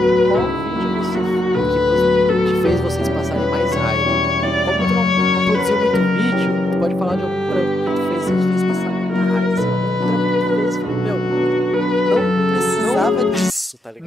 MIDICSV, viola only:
0, 0, Header, 1, 2, 480
1, 0, Start_track
1, 0, Key_signature, 2, "minor"
1, 0, Tempo, 780234
1, 220, Time_signature, 6, 3, 24, 8
1, 1194, Tempo, 712589
1, 3114, Tempo, 768246
1, 5034, Tempo, 823045
1, 5514, Tempo, 869565
1, 7434, Tempo, 778210
1, 8258, End_track
2, 0, Start_track
2, 0, Title_t, "Viola"
2, 0, Program_c, 0, 41
2, 0, Note_on_c, 0, 71, 60
2, 213, Note_on_c, 0, 64, 56
2, 222, Note_off_c, 0, 71, 0
2, 706, Note_on_c, 0, 66, 54
2, 715, Note_off_c, 0, 64, 0
2, 953, Note_on_c, 0, 71, 63
2, 962, Note_off_c, 0, 66, 0
2, 1430, Note_on_c, 0, 69, 59
2, 1441, Note_off_c, 0, 71, 0
2, 1668, Note_on_c, 0, 67, 51
2, 1678, Note_off_c, 0, 69, 0
2, 2140, Note_off_c, 0, 67, 0
2, 2144, Note_on_c, 0, 71, 59
2, 2387, Note_on_c, 0, 73, 57
2, 2397, Note_off_c, 0, 71, 0
2, 2872, Note_on_c, 0, 74, 61
2, 2882, Note_off_c, 0, 73, 0
2, 3117, Note_off_c, 0, 74, 0
2, 3127, Note_on_c, 0, 73, 64
2, 3587, Note_on_c, 0, 71, 60
2, 3596, Note_off_c, 0, 73, 0
2, 3828, Note_on_c, 0, 70, 55
2, 3837, Note_off_c, 0, 71, 0
2, 4306, Note_off_c, 0, 70, 0
2, 4541, Note_on_c, 0, 67, 56
2, 5033, Note_on_c, 0, 64, 50
2, 5042, Note_off_c, 0, 67, 0
2, 5269, Note_on_c, 0, 66, 49
2, 5278, Note_off_c, 0, 64, 0
2, 5748, Note_off_c, 0, 66, 0
2, 5751, Note_on_c, 0, 70, 52
2, 6000, Note_on_c, 0, 71, 51
2, 6009, Note_off_c, 0, 70, 0
2, 6712, Note_off_c, 0, 71, 0
2, 6715, Note_on_c, 0, 66, 50
2, 7198, Note_on_c, 0, 71, 55
2, 7207, Note_off_c, 0, 66, 0
2, 7433, Note_on_c, 0, 69, 63
2, 7442, Note_off_c, 0, 71, 0
2, 7913, Note_on_c, 0, 68, 57
2, 7922, Note_off_c, 0, 69, 0
2, 8153, Note_on_c, 0, 66, 63
2, 8162, Note_off_c, 0, 68, 0
2, 8258, Note_off_c, 0, 66, 0
2, 8258, End_track
0, 0, End_of_file